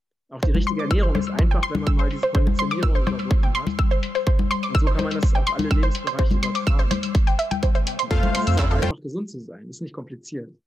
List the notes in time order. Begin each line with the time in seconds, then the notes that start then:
0.43 C5, kick, closed hi-hat
0.54 closed hi-hat, high conga
0.67 C6, closed hi-hat
0.79 D6, closed hi-hat
0.91 E6, kick, closed hi-hat
1.03 C5, closed hi-hat
1.15 C5, closed hi-hat, high conga
1.27 closed hi-hat
1.39 kick, closed hi-hat
1.51 G5, closed hi-hat
1.63 C6, closed hi-hat
1.75 closed hi-hat, high conga
1.87 E6, kick, closed hi-hat
1.99 C5, closed hi-hat
2.11 closed hi-hat
2.23 C5, closed hi-hat
2.35 C5, kick, closed hi-hat
2.47 closed hi-hat, high conga
2.59 C6, closed hi-hat
2.71 D6, closed hi-hat
2.83 E6, kick, closed hi-hat
2.95 C5, closed hi-hat
3.07 C5, closed hi-hat, high conga
3.19 closed hi-hat
3.31 kick, closed hi-hat
3.43 G5, closed hi-hat
3.55 C6, closed hi-hat
3.67 closed hi-hat, high conga
3.79 E6, kick, closed hi-hat
3.91 C5, closed hi-hat
4.03 closed hi-hat
4.15 C5, closed hi-hat
4.27 C5, kick, closed hi-hat
4.39 closed hi-hat, high conga
4.51 C6, closed hi-hat
4.63 D6, closed hi-hat
4.75 E6, kick, closed hi-hat
4.87 C5, closed hi-hat
4.99 C5, closed hi-hat, high conga
5.11 closed hi-hat
5.23 kick, closed hi-hat
5.35 G5, closed hi-hat
5.47 C6, closed hi-hat
5.59 closed hi-hat, high conga
5.71 E6, kick, closed hi-hat
5.83 C5, closed hi-hat
5.95 closed hi-hat
6.07 C5, closed hi-hat
6.19 C5, kick, closed hi-hat
6.31 closed hi-hat, high conga
6.43 C6, closed hi-hat
6.55 D6, closed hi-hat
6.67 E6, kick, closed hi-hat
6.79 C5, closed hi-hat
6.91 C5, closed hi-hat, high conga
7.03 closed hi-hat
7.15 kick, closed hi-hat
7.27 G5, closed hi-hat
7.39 E5, closed hi-hat
7.51 G5, closed hi-hat, high conga
7.63 C5, kick, closed hi-hat
7.75 C5, closed hi-hat
7.87 closed hi-hat
7.99 C6, closed hi-hat
8.11 F2 A3 F4 A4 C5 F5, kick, closed hi-hat
8.23 closed hi-hat, high conga
8.35 C6, open hi-hat
8.47 F2 E6, closed hi-hat
8.58 E6, kick, clap, closed hi-hat
8.71 A4, closed hi-hat
8.82 F2 A3 F4 A4 C5 G5, open hi-hat, cowbell, high conga